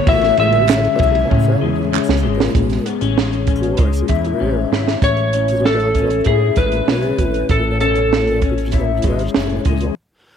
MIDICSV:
0, 0, Header, 1, 6, 480
1, 0, Start_track
1, 0, Key_signature, 3, "major"
1, 0, Tempo, 618111
1, 59, Time_signature, 4, 2, 24, 8
1, 7728, End_track
2, 0, Start_track
2, 0, Title_t, "Electric slide guitar"
2, 0, Program_c, 0, 29
2, 66, Note_on_c, 0, 76, 103
2, 299, Note_off_c, 0, 76, 0
2, 308, Note_on_c, 0, 76, 107
2, 993, Note_off_c, 0, 76, 0
2, 3913, Note_on_c, 0, 73, 92
2, 4394, Note_on_c, 0, 69, 83
2, 4401, Note_off_c, 0, 73, 0
2, 4866, Note_off_c, 0, 69, 0
2, 4869, Note_on_c, 0, 68, 82
2, 5106, Note_on_c, 0, 71, 91
2, 5112, Note_off_c, 0, 68, 0
2, 5792, Note_off_c, 0, 71, 0
2, 5831, Note_on_c, 0, 69, 74
2, 6056, Note_off_c, 0, 69, 0
2, 6065, Note_on_c, 0, 69, 75
2, 6512, Note_off_c, 0, 69, 0
2, 7728, End_track
3, 0, Start_track
3, 0, Title_t, "Clean electric guitar"
3, 0, Program_c, 1, 27
3, 0, Note_on_c, 1, 57, 64
3, 0, Note_on_c, 1, 59, 58
3, 63, Note_on_c, 1, 64, 68
3, 107, Note_off_c, 1, 59, 0
3, 296, Note_off_c, 1, 57, 0
3, 300, Note_on_c, 1, 56, 67
3, 536, Note_on_c, 1, 61, 57
3, 774, Note_off_c, 1, 64, 0
3, 777, Note_on_c, 1, 64, 66
3, 1010, Note_off_c, 1, 61, 0
3, 1013, Note_on_c, 1, 61, 62
3, 1250, Note_off_c, 1, 56, 0
3, 1253, Note_on_c, 1, 56, 63
3, 1490, Note_off_c, 1, 61, 0
3, 1493, Note_on_c, 1, 61, 65
3, 1729, Note_off_c, 1, 56, 0
3, 1732, Note_on_c, 1, 56, 70
3, 2216, Note_off_c, 1, 61, 0
3, 2219, Note_on_c, 1, 59, 63
3, 2337, Note_off_c, 1, 59, 0
3, 2337, Note_on_c, 1, 61, 49
3, 2455, Note_off_c, 1, 56, 0
3, 2458, Note_on_c, 1, 56, 57
3, 2693, Note_off_c, 1, 61, 0
3, 2702, Note_on_c, 1, 61, 59
3, 2933, Note_off_c, 1, 56, 0
3, 2937, Note_on_c, 1, 56, 69
3, 3173, Note_off_c, 1, 64, 0
3, 3176, Note_on_c, 1, 64, 61
3, 3415, Note_off_c, 1, 61, 0
3, 3418, Note_on_c, 1, 61, 54
3, 3661, Note_off_c, 1, 64, 0
3, 3664, Note_on_c, 1, 64, 66
3, 4141, Note_off_c, 1, 61, 0
3, 4144, Note_on_c, 1, 61, 55
3, 4615, Note_off_c, 1, 61, 0
3, 4624, Note_on_c, 1, 61, 53
3, 4864, Note_off_c, 1, 64, 0
3, 4867, Note_on_c, 1, 64, 63
3, 5104, Note_off_c, 1, 56, 0
3, 5107, Note_on_c, 1, 56, 54
3, 5336, Note_off_c, 1, 61, 0
3, 5346, Note_on_c, 1, 61, 54
3, 5584, Note_off_c, 1, 56, 0
3, 6050, Note_off_c, 1, 61, 0
3, 6060, Note_on_c, 1, 61, 57
3, 6534, Note_off_c, 1, 61, 0
3, 6543, Note_on_c, 1, 61, 55
3, 6776, Note_off_c, 1, 64, 0
3, 6779, Note_on_c, 1, 64, 63
3, 7023, Note_on_c, 1, 56, 63
3, 7254, Note_off_c, 1, 61, 0
3, 7264, Note_on_c, 1, 61, 56
3, 7496, Note_off_c, 1, 56, 0
3, 7506, Note_on_c, 1, 56, 60
3, 7728, Note_off_c, 1, 56, 0
3, 7728, Note_off_c, 1, 61, 0
3, 7728, Note_off_c, 1, 64, 0
3, 7728, End_track
4, 0, Start_track
4, 0, Title_t, "Ambient pad"
4, 0, Program_c, 2, 92
4, 52, Note_on_c, 2, 56, 75
4, 52, Note_on_c, 2, 68, 83
4, 56, Note_on_c, 2, 49, 84
4, 1957, Note_off_c, 2, 56, 0
4, 1957, Note_off_c, 2, 68, 0
4, 1959, Note_off_c, 2, 49, 0
4, 7728, End_track
5, 0, Start_track
5, 0, Title_t, "Analog synth bass"
5, 0, Program_c, 3, 38
5, 54, Note_on_c, 3, 33, 108
5, 248, Note_off_c, 3, 33, 0
5, 296, Note_on_c, 3, 33, 98
5, 682, Note_off_c, 3, 33, 0
5, 776, Note_on_c, 3, 35, 99
5, 969, Note_off_c, 3, 35, 0
5, 1021, Note_on_c, 3, 45, 109
5, 1212, Note_off_c, 3, 45, 0
5, 1262, Note_on_c, 3, 40, 89
5, 1549, Note_off_c, 3, 40, 0
5, 1623, Note_on_c, 3, 37, 93
5, 1744, Note_on_c, 3, 32, 86
5, 1756, Note_off_c, 3, 37, 0
5, 1934, Note_off_c, 3, 32, 0
5, 1979, Note_on_c, 3, 33, 101
5, 2171, Note_off_c, 3, 33, 0
5, 2344, Note_on_c, 3, 33, 88
5, 2912, Note_off_c, 3, 33, 0
5, 2941, Note_on_c, 3, 37, 103
5, 3133, Note_off_c, 3, 37, 0
5, 3178, Note_on_c, 3, 40, 87
5, 3371, Note_off_c, 3, 40, 0
5, 3426, Note_on_c, 3, 33, 96
5, 3615, Note_off_c, 3, 33, 0
5, 3663, Note_on_c, 3, 32, 72
5, 3854, Note_off_c, 3, 32, 0
5, 3899, Note_on_c, 3, 33, 104
5, 4829, Note_off_c, 3, 33, 0
5, 4864, Note_on_c, 3, 45, 103
5, 5054, Note_off_c, 3, 45, 0
5, 5100, Note_on_c, 3, 33, 80
5, 5292, Note_off_c, 3, 33, 0
5, 5338, Note_on_c, 3, 35, 92
5, 5531, Note_off_c, 3, 35, 0
5, 5582, Note_on_c, 3, 32, 75
5, 5774, Note_off_c, 3, 32, 0
5, 5822, Note_on_c, 3, 33, 104
5, 6991, Note_off_c, 3, 33, 0
5, 7021, Note_on_c, 3, 32, 100
5, 7213, Note_off_c, 3, 32, 0
5, 7266, Note_on_c, 3, 30, 86
5, 7457, Note_off_c, 3, 30, 0
5, 7499, Note_on_c, 3, 37, 83
5, 7692, Note_off_c, 3, 37, 0
5, 7728, End_track
6, 0, Start_track
6, 0, Title_t, "Drums"
6, 53, Note_on_c, 9, 51, 81
6, 54, Note_on_c, 9, 36, 114
6, 131, Note_off_c, 9, 51, 0
6, 132, Note_off_c, 9, 36, 0
6, 165, Note_on_c, 9, 51, 36
6, 180, Note_on_c, 9, 38, 44
6, 243, Note_off_c, 9, 51, 0
6, 258, Note_off_c, 9, 38, 0
6, 290, Note_on_c, 9, 51, 60
6, 367, Note_off_c, 9, 51, 0
6, 407, Note_on_c, 9, 51, 42
6, 484, Note_off_c, 9, 51, 0
6, 523, Note_on_c, 9, 51, 66
6, 538, Note_on_c, 9, 39, 94
6, 540, Note_on_c, 9, 38, 107
6, 601, Note_off_c, 9, 51, 0
6, 616, Note_off_c, 9, 39, 0
6, 618, Note_off_c, 9, 38, 0
6, 657, Note_on_c, 9, 51, 37
6, 734, Note_off_c, 9, 51, 0
6, 766, Note_on_c, 9, 51, 55
6, 774, Note_on_c, 9, 36, 92
6, 844, Note_off_c, 9, 51, 0
6, 852, Note_off_c, 9, 36, 0
6, 892, Note_on_c, 9, 51, 40
6, 970, Note_off_c, 9, 51, 0
6, 1019, Note_on_c, 9, 36, 83
6, 1097, Note_off_c, 9, 36, 0
6, 1509, Note_on_c, 9, 39, 85
6, 1587, Note_off_c, 9, 39, 0
6, 1625, Note_on_c, 9, 38, 81
6, 1703, Note_off_c, 9, 38, 0
6, 1866, Note_on_c, 9, 38, 102
6, 1944, Note_off_c, 9, 38, 0
6, 1979, Note_on_c, 9, 42, 88
6, 1980, Note_on_c, 9, 36, 106
6, 2057, Note_off_c, 9, 36, 0
6, 2057, Note_off_c, 9, 42, 0
6, 2093, Note_on_c, 9, 42, 36
6, 2108, Note_on_c, 9, 38, 39
6, 2171, Note_off_c, 9, 42, 0
6, 2185, Note_off_c, 9, 38, 0
6, 2221, Note_on_c, 9, 42, 70
6, 2298, Note_off_c, 9, 42, 0
6, 2339, Note_on_c, 9, 42, 46
6, 2416, Note_off_c, 9, 42, 0
6, 2466, Note_on_c, 9, 38, 95
6, 2544, Note_off_c, 9, 38, 0
6, 2583, Note_on_c, 9, 42, 34
6, 2661, Note_off_c, 9, 42, 0
6, 2693, Note_on_c, 9, 42, 62
6, 2699, Note_on_c, 9, 36, 84
6, 2771, Note_off_c, 9, 42, 0
6, 2776, Note_off_c, 9, 36, 0
6, 2818, Note_on_c, 9, 42, 47
6, 2896, Note_off_c, 9, 42, 0
6, 2929, Note_on_c, 9, 42, 79
6, 2941, Note_on_c, 9, 36, 76
6, 3006, Note_off_c, 9, 42, 0
6, 3018, Note_off_c, 9, 36, 0
6, 3053, Note_on_c, 9, 42, 32
6, 3130, Note_off_c, 9, 42, 0
6, 3169, Note_on_c, 9, 42, 72
6, 3179, Note_on_c, 9, 36, 80
6, 3246, Note_off_c, 9, 42, 0
6, 3257, Note_off_c, 9, 36, 0
6, 3296, Note_on_c, 9, 42, 39
6, 3373, Note_off_c, 9, 42, 0
6, 3670, Note_on_c, 9, 38, 77
6, 3748, Note_off_c, 9, 38, 0
6, 3787, Note_on_c, 9, 38, 78
6, 3864, Note_off_c, 9, 38, 0
6, 3898, Note_on_c, 9, 42, 90
6, 3899, Note_on_c, 9, 36, 103
6, 3976, Note_off_c, 9, 36, 0
6, 3976, Note_off_c, 9, 42, 0
6, 4014, Note_on_c, 9, 42, 34
6, 4091, Note_off_c, 9, 42, 0
6, 4138, Note_on_c, 9, 42, 66
6, 4216, Note_off_c, 9, 42, 0
6, 4257, Note_on_c, 9, 42, 48
6, 4334, Note_off_c, 9, 42, 0
6, 4391, Note_on_c, 9, 38, 95
6, 4469, Note_off_c, 9, 38, 0
6, 4500, Note_on_c, 9, 42, 31
6, 4577, Note_off_c, 9, 42, 0
6, 4617, Note_on_c, 9, 42, 61
6, 4620, Note_on_c, 9, 36, 70
6, 4695, Note_off_c, 9, 42, 0
6, 4698, Note_off_c, 9, 36, 0
6, 4739, Note_on_c, 9, 42, 47
6, 4816, Note_off_c, 9, 42, 0
6, 4849, Note_on_c, 9, 42, 70
6, 4862, Note_on_c, 9, 36, 74
6, 4926, Note_off_c, 9, 42, 0
6, 4940, Note_off_c, 9, 36, 0
6, 5093, Note_on_c, 9, 42, 65
6, 5101, Note_on_c, 9, 36, 74
6, 5170, Note_off_c, 9, 42, 0
6, 5179, Note_off_c, 9, 36, 0
6, 5216, Note_on_c, 9, 42, 39
6, 5293, Note_off_c, 9, 42, 0
6, 5343, Note_on_c, 9, 38, 107
6, 5421, Note_off_c, 9, 38, 0
6, 5455, Note_on_c, 9, 42, 33
6, 5532, Note_off_c, 9, 42, 0
6, 5579, Note_on_c, 9, 42, 68
6, 5580, Note_on_c, 9, 36, 77
6, 5657, Note_off_c, 9, 42, 0
6, 5658, Note_off_c, 9, 36, 0
6, 5701, Note_on_c, 9, 42, 43
6, 5779, Note_off_c, 9, 42, 0
6, 5817, Note_on_c, 9, 42, 80
6, 5821, Note_on_c, 9, 36, 106
6, 5895, Note_off_c, 9, 42, 0
6, 5898, Note_off_c, 9, 36, 0
6, 6060, Note_on_c, 9, 42, 63
6, 6138, Note_off_c, 9, 42, 0
6, 6177, Note_on_c, 9, 42, 44
6, 6254, Note_off_c, 9, 42, 0
6, 6311, Note_on_c, 9, 38, 95
6, 6389, Note_off_c, 9, 38, 0
6, 6424, Note_on_c, 9, 42, 34
6, 6502, Note_off_c, 9, 42, 0
6, 6536, Note_on_c, 9, 42, 59
6, 6540, Note_on_c, 9, 36, 75
6, 6613, Note_off_c, 9, 42, 0
6, 6617, Note_off_c, 9, 36, 0
6, 6661, Note_on_c, 9, 42, 40
6, 6739, Note_off_c, 9, 42, 0
6, 6771, Note_on_c, 9, 42, 80
6, 6784, Note_on_c, 9, 36, 76
6, 6848, Note_off_c, 9, 42, 0
6, 6861, Note_off_c, 9, 36, 0
6, 7007, Note_on_c, 9, 42, 68
6, 7020, Note_on_c, 9, 36, 74
6, 7084, Note_off_c, 9, 42, 0
6, 7098, Note_off_c, 9, 36, 0
6, 7135, Note_on_c, 9, 42, 38
6, 7213, Note_off_c, 9, 42, 0
6, 7256, Note_on_c, 9, 38, 106
6, 7334, Note_off_c, 9, 38, 0
6, 7372, Note_on_c, 9, 42, 30
6, 7449, Note_off_c, 9, 42, 0
6, 7493, Note_on_c, 9, 42, 68
6, 7498, Note_on_c, 9, 36, 76
6, 7570, Note_off_c, 9, 42, 0
6, 7576, Note_off_c, 9, 36, 0
6, 7614, Note_on_c, 9, 42, 46
6, 7691, Note_off_c, 9, 42, 0
6, 7728, End_track
0, 0, End_of_file